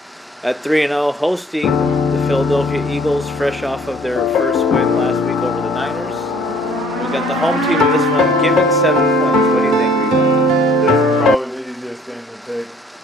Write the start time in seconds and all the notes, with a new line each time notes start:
1.63 D2 D3 F3 C4 D4
1.67 A4
4.16 F4 D5
4.35 E4 C5
4.54 C4 A4
4.71 A#1 A#2 F3 A#3 D4, riser
4.75 A4
7.80 D3 C4 A4
8.19 D3 F3 C4 E4 F4 C5
8.57 C4 F4 C5
8.95 C4 F4 A4
9.34 A3 C4 A4
9.72 A4
10.11 D3 F3 C4
10.49 F4
10.87 A#2 D4 A4
11.26 A#2 D3 A3 E4 F4 C5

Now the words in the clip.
at 3 0, hosting the Philadelphia Eagles, fresh off of their first win last week over the Niners. We got the home team in this one giving seven points. What do you think, Rebound? This is probably the easiest game to pick.